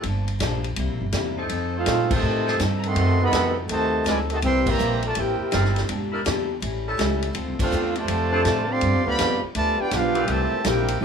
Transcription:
0.03 upright bass G1, steel-string acoustic guitar G2 F3 A#3 D4, ride
0.28 ride
0.39 upright bass A#1, steel-string acoustic guitar G2 F3 A#3 D4, snare, hi-hat pedal, ride
0.64 ride
0.76 upright bass C2, steel-string acoustic guitar C3 G3 A#3 E4, ride
0.89 upright bass A#1
1.01 upright bass G1
1.12 upright bass E2, steel-string acoustic guitar C3 G3 A#3 E4, snare, hi-hat pedal, ride
1.38 saxophone section F3 C4 D#4 A4
1.49 upright bass F2, steel-string acoustic guitar F3 C4 D#4, ride
1.53 steel-string acoustic guitar A4
1.77 trombone section A3 C4 F4, trumpet section D#4 A4 C5 F5
1.86 upright bass A#2, steel-string acoustic guitar F3 C4 D#4 A4, snare, hi-hat pedal, ride
2.09 trombone section C3 D#3 A3, saxophone section F3 C4 D#4 A4, kick, crash
2.14 trumpet section F4 C5 D#5 A5
2.22 upright bass A2, steel-string acoustic guitar F3 C4 D#4 A4
2.46 saxophone section F3 C4 D#4 A4, snare
2.59 upright bass G2, steel-string acoustic guitar F3 C4 D#4 A4, snare, hi-hat pedal, ride
2.76 trumpet section A#5
2.83 trombone section D#3 A3 C4, trumpet section A4 D#5 F#5 C6, ride
2.95 upright bass F#2, saxophone section C3 D#4 F#4 A4, steel-string acoustic guitar F#3 C4 D#4 A4, ride
3.22 trombone section C3 D#3 B3, trumpet section A4 D#5 F#5 B5
3.31 upright bass F2, steel-string acoustic guitar F#3 C4 D#4 A4, snare, hi-hat pedal, ride
3.68 upright bass D#2, trombone section C3 D#3 A3, steel-string acoustic guitar F#3 C4 D#4 A4, trumpet section F#4 C5 D#5 A5, ride
4.04 upright bass D2, steel-string acoustic guitar F#3 C4 D#4 A4, trombone section G#3, trumpet section F4 B4 D5 G#5, snare, hi-hat pedal, ride
4.30 trombone section C3 D#3 A3, trumpet section F#4 C5 D#5 A5, ride
4.42 upright bass C2, steel-string acoustic guitar C3 A#3 E4 G4, trombone section E3 G3 C4, trumpet section A#4 E5 G5 C6, ride
4.66 trombone section E3 G3 A#3, trumpet section G4 C5 E5 A#5, kick, crash
4.78 upright bass A#1, steel-string acoustic guitar C3 A#3 E4 G4, hi-hat pedal
5.02 trombone section A3, trumpet section F4 A#4 D5 A5, ride
5.15 upright bass A1, steel-string acoustic guitar C3 A#3 E4 G4, trombone section A#3 E4 G4, trumpet section E4 A#4 C5 G5, ride
5.41 muted upright bass stroke
5.51 upright bass G1, steel-string acoustic guitar C3 A#3 E4 G4, saxophone section G3 C4 E4 A#4, snare, hi-hat pedal, ride
5.65 snare
5.76 snare, ride
5.87 upright bass E1, steel-string acoustic guitar E3 A#3 D4 G4, ride
6.12 saxophone section G3 D4 E4 A#4
6.25 upright bass E2, steel-string acoustic guitar E3 A#3 D4 G4, snare, hi-hat pedal, ride
6.60 upright bass A1, steel-string acoustic guitar A2 G3 C#4 E4, ride
6.87 saxophone section G3 C#4 E4 A4
6.97 upright bass C#2, steel-string acoustic guitar A2 G3 C#4 E4, snare, hi-hat pedal, ride
7.22 ride
7.33 upright bass D2, steel-string acoustic guitar D3 A3 C4 F4, ride
7.48 upright bass C2
7.59 upright bass A1, trombone section A3 C4 F4, trumpet section D4 A4 C5 F5, kick, crash
7.71 upright bass E2, steel-string acoustic guitar D3 A3 C4 F4, hi-hat pedal
7.95 trombone section C3 F3 A3, trumpet section F4 C5 D5 A5, ride
8.07 upright bass F2, steel-string acoustic guitar D3 A3 C4 F4, ride
8.32 saxophone section F3 C4 D4 A4
8.45 upright bass A2, steel-string acoustic guitar D3 A3 C4 F4, snare, hi-hat pedal, ride
8.69 trombone section D3 F3 C4, trumpet section G4 D5 F5 C6
8.81 steel-string acoustic guitar G2 F3 B3 D4, upright bass G2, ride
8.94 upright bass F2
9.05 upright bass D2, trombone section D3 F3 B3, trumpet section G4 D5 F5 B5
9.18 upright bass F2, steel-string acoustic guitar G2 F3 B3 D4, snare, hi-hat pedal, ride
9.43 muted upright bass stroke
9.54 upright bass D2, steel-string acoustic guitar G2 F3 B3 D4, trombone section A3, trumpet section F4 B4 D5 A5, ride
9.79 trombone section B3 D4 G4, trumpet section F4 B4 D5 G5, muted upright bass stroke
9.91 upright bass B1, steel-string acoustic guitar G2 F3 B3 D4, trombone section B3 D4 F4, trumpet section D4 G4 B4 F5, snare, hi-hat pedal, ride
10.14 saxophone section A#2 E3 C4 G4, ride
10.27 upright bass C2, trombone section A#2 E3 A3, steel-string acoustic guitar C3 G3 A#3 E4, trumpet section G4 C5 E5 A5, ride
10.52 muted upright bass stroke
10.63 upright bass A#1, steel-string acoustic guitar C3 G3 A#3, trombone section A#3 E4 G4, trumpet section E4 A#4 C5 G5, snare, hi-hat pedal, ride
10.67 steel-string acoustic guitar E4
10.88 ride
11.00 upright bass A1, steel-string acoustic guitar A2, trombone section G3 C#4 E4, trumpet section G4 E5

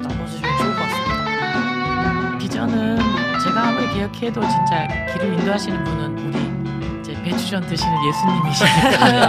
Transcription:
0.09 upright bass A1, clean electric guitar A2 E3, kick, closed hi-hat
0.41 upright bass C#2, clean electric guitar A2 E3, overdriven electric guitar C5, closed hi-hat
0.57 upright bass E2, clean electric guitar A2 F#3, snare, closed hi-hat
0.62 overdriven electric guitar E5
0.78 overdriven electric guitar A4
0.89 clean electric guitar A2 F#3, closed hi-hat
0.93 overdriven electric guitar C5
1.05 upright bass D2, clean electric guitar D3 A3, kick, snare, closed hi-hat
1.11 overdriven electric guitar E5
1.27 overdriven electric guitar A4
1.37 upright bass C3, clean electric guitar D3 A3, closed hi-hat
1.42 overdriven electric guitar F#4
1.53 upright bass A2, clean electric guitar D3 B3, snare, closed hi-hat
1.84 upright bass F#2, clean electric guitar D3 B3, kick, closed hi-hat
2.01 upright bass E1, clean electric guitar E2 B2, kick, snare
2.19 snare
2.32 upright bass G#1, clean electric guitar E2 B2
2.49 upright bass G#1, clean electric guitar E2 C#3, snare
2.67 snare
2.81 clean electric guitar E2 C#3
2.97 upright bass B1, clean electric guitar E2 B2, kick, snare
3.01 overdriven electric guitar C5
3.14 overdriven electric guitar D5, snare
3.28 upright bass D2, clean electric guitar E2 B2
3.34 overdriven electric guitar E5
3.44 upright bass B1, clean electric guitar E2 C#3, snare
3.62 overdriven electric guitar D5, snare
3.77 upright bass G#1, clean electric guitar E2 C#3, snare
3.93 upright bass A1, clean electric guitar A2 E3, kick, closed hi-hat
4.24 upright bass C#2, clean electric guitar A2 E3, closed hi-hat
4.41 upright bass C#2, clean electric guitar A2 F#3, electric slide guitar A5, snare, closed hi-hat
4.74 clean electric guitar A2 F#3, electric slide guitar G5, closed hi-hat
4.89 upright bass E2, clean electric guitar A2 E3, electric slide guitar E5, kick, closed hi-hat
5.07 electric slide guitar C5
5.21 upright bass G2, clean electric guitar A2 E3, electric slide guitar A4, closed hi-hat
5.37 upright bass E2, clean electric guitar A2 F#3, electric slide guitar G4, snare, closed hi-hat
5.55 electric slide guitar E4
5.69 upright bass C#2, clean electric guitar A2 F#3, electric slide guitar E4, kick, closed hi-hat
5.85 upright bass A1, clean electric guitar A2 E3, kick, closed hi-hat
6.17 upright bass C#2, clean electric guitar A2 E3, closed hi-hat
6.33 upright bass C#2, clean electric guitar A2 F#3, snare, closed hi-hat
6.65 clean electric guitar A2 F#3, closed hi-hat
6.81 upright bass E2, clean electric guitar A2 E3, kick, snare, closed hi-hat
7.14 upright bass G2, clean electric guitar A2 E3, closed hi-hat
7.29 upright bass E2, clean electric guitar A2 F#3, snare, closed hi-hat
7.61 upright bass C#2, clean electric guitar A2 F#3, closed hi-hat
7.77 upright bass A1, clean electric guitar A2 E3, kick, closed hi-hat
7.82 electric slide guitar A5
7.97 electric slide guitar C6
8.10 upright bass C#2, clean electric guitar A2 E3, electric slide guitar A5, closed hi-hat
8.25 upright bass C#2, clean electric guitar A2 F#3, electric slide guitar C6, snare, closed hi-hat
8.45 electric slide guitar G5
8.58 clean electric guitar A2 F#3, electric slide guitar A5, closed hi-hat
8.74 upright bass E2, clean electric guitar A2 E3, electric slide guitar G5, kick, snare, closed hi-hat
8.93 electric slide guitar A5

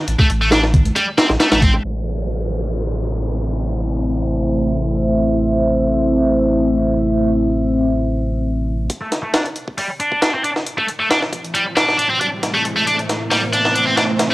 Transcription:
0.08 sub bass A1, closed hi-hat
0.18 distorted electric guitar A3, kick, high bongo, high conga
0.30 sub bass A1, closed hi-hat
0.41 distorted electric guitar A3
0.51 distorted electric guitar D4, snare, closed hi-hat, high bongo
0.63 snare
0.74 kick, closed hi-hat, low conga
0.85 closed hi-hat, high conga
0.96 distorted electric guitar G3, closed hi-hat, high bongo
1.18 distorted electric guitar C4, snare, closed hi-hat
1.29 sub bass A1, snare, high bongo
1.40 distorted electric guitar A3, snare, closed hi-hat
1.52 sub bass A1, distorted electric guitar A3, snare, closed hi-hat, high conga
1.61 distorted electric guitar C4, kick, closed hi-hat, high conga
1.74 high bongo
1.83 sub bass A1, analog synth pad A3 C4 E4 C5 E5, downlifter
8.90 analog synth pad A3 C4 E4 C5 E5, kick, closed hi-hat, riser
9.02 distorted electric guitar A3
9.12 snare, closed hi-hat
9.23 distorted electric guitar A3
9.34 distorted electric guitar D4, snare, closed hi-hat
9.46 closed hi-hat
9.56 closed hi-hat
9.68 kick
9.78 distorted electric guitar G3, open hi-hat
10.00 distorted electric guitar D4, closed hi-hat
10.12 kick
10.22 distorted electric guitar D4, snare, closed hi-hat
10.34 distorted electric guitar C4
10.44 distorted electric guitar D4, closed hi-hat
10.56 snare
10.66 closed hi-hat
10.78 distorted electric guitar A3, kick
10.88 closed hi-hat
11.00 distorted electric guitar A3
11.11 distorted electric guitar D4, snare, closed hi-hat
11.22 snare
11.33 kick, closed hi-hat
11.45 closed hi-hat
11.55 distorted electric guitar G3, closed hi-hat
11.76 distorted electric guitar D4, snare, closed hi-hat
11.89 snare
11.98 distorted electric guitar D4, closed hi-hat
12.10 distorted electric guitar C4
12.21 distorted electric guitar D4, kick, closed hi-hat
12.43 snare, closed hi-hat
12.54 distorted electric guitar A3
12.65 closed hi-hat
12.76 distorted electric guitar A3
12.87 distorted electric guitar D4, closed hi-hat
12.99 closed hi-hat
13.09 snare, closed hi-hat
13.31 distorted electric guitar G3, snare, open hi-hat
13.53 distorted electric guitar D4, closed hi-hat
13.65 snare
13.75 distorted electric guitar D4, closed hi-hat
13.87 distorted electric guitar C4
13.97 distorted electric guitar D4, snare, closed hi-hat
14.19 snare, closed hi-hat

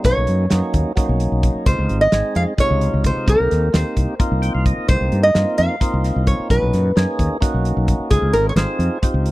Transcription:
0.03 fretless electric bass B1, tonewheel organ F#3 A#3 C#4 D#4, nylon-string guitar C#5, kick, closed hi-hat
0.17 fretless electric bass B1
0.27 fretless electric bass F#2, closed hi-hat
0.50 fretless electric bass F#2, tonewheel organ F#3 A#3 C#4 D#4, snare, closed hi-hat
0.74 fretless electric bass D#2, kick, closed hi-hat
0.96 tonewheel organ F#3 A#3 C#4 D#4, muted fretless electric bass stroke, kick, snare, closed hi-hat
1.09 fretless electric bass B1
1.20 closed hi-hat
1.32 fretless electric bass B1
1.43 kick, closed hi-hat
1.55 muted fretless electric bass stroke
1.66 fretless electric bass C#2, tonewheel organ G#3 C4 D#4 F4, nylon-string guitar C5, kick, closed hi-hat
1.79 fretless electric bass C#2
1.89 fretless electric bass G#1, closed hi-hat
2.01 nylon-string guitar D#5
2.12 fretless electric bass G#1, tonewheel organ G#3 C4 D#4 G#4, snare, closed hi-hat
2.35 fretless electric bass F2, nylon-string guitar F5, closed hi-hat
2.57 tonewheel organ C3 G#3 D#4 F4, nylon-string guitar C#5, muted fretless electric bass stroke, kick, closed hi-hat
2.71 fretless electric bass C#2
2.81 closed hi-hat
2.94 fretless electric bass C#2
3.04 nylon-string guitar C5, kick, closed hi-hat
3.17 muted fretless electric bass stroke
3.27 fretless electric bass C2, tonewheel organ A#3 C4 D#4 G4, nylon-string guitar A#4, kick, closed hi-hat
3.40 fretless electric bass C2
3.51 fretless electric bass D#2, snare, closed hi-hat
3.73 fretless electric bass D#2, tonewheel organ A#3 C4 D#4 G4, nylon-string guitar C5, snare, closed hi-hat
3.97 fretless electric bass C2, kick, closed hi-hat
4.19 tonewheel organ A#3 C4 D#4 F4, muted fretless electric bass stroke, kick, closed hi-hat
4.32 fretless electric bass C2
4.42 tonewheel organ G5, closed hi-hat
4.54 fretless electric bass C2, tonewheel organ F5
4.66 tonewheel organ D#5, kick, closed hi-hat
4.78 muted fretless electric bass stroke
4.88 fretless electric bass C2, tonewheel organ A#3 C4 D#4 G4, nylon-string guitar C5, kick, closed hi-hat
5.01 fretless electric bass C2
5.12 fretless electric bass G2, closed hi-hat
5.23 nylon-string guitar D#5
5.34 fretless electric bass G2, tonewheel organ A#3 C4 D#4 F4, snare, closed hi-hat
5.58 fretless electric bass F2, nylon-string guitar F5, closed hi-hat
5.81 tonewheel organ A#3 C4 D#4 F4, muted fretless electric bass stroke, kick, snare, closed hi-hat
5.94 fretless electric bass C2
6.04 snare, closed hi-hat
6.16 fretless electric bass C2
6.27 nylon-string guitar C#5, kick, closed hi-hat
6.40 muted fretless electric bass stroke
6.50 fretless electric bass B1, tonewheel organ A#2 C#4 D#4 F#4, nylon-string guitar B4, kick, closed hi-hat
6.62 fretless electric bass B1
6.73 fretless electric bass F#2, snare, closed hi-hat
6.96 fretless electric bass F#2, tonewheel organ A#3 C#4 D#4 G#4, snare, closed hi-hat
7.19 fretless electric bass D#2, kick, closed hi-hat
7.41 tonewheel organ A#3 C#4 D#4 F#4, muted fretless electric bass stroke, kick, snare, closed hi-hat
7.54 fretless electric bass B1
7.65 closed hi-hat
7.77 fretless electric bass B1
7.88 kick, closed hi-hat
8.00 muted fretless electric bass stroke
8.10 fretless electric bass C#2, tonewheel organ C4 D#4 F4 G#4, nylon-string guitar G#4, kick, closed hi-hat
8.22 fretless electric bass C#2
8.33 fretless electric bass G#1, nylon-string guitar A#4, closed hi-hat
8.49 nylon-string guitar C#5
8.56 fretless electric bass G#1, tonewheel organ C4 D#4 F4 G#4, nylon-string guitar C5, snare, closed hi-hat
8.79 fretless electric bass F2, closed hi-hat
9.02 tonewheel organ C4 D#4 F4 G4, muted fretless electric bass stroke, kick, closed hi-hat
9.14 fretless electric bass C#2
9.26 closed hi-hat

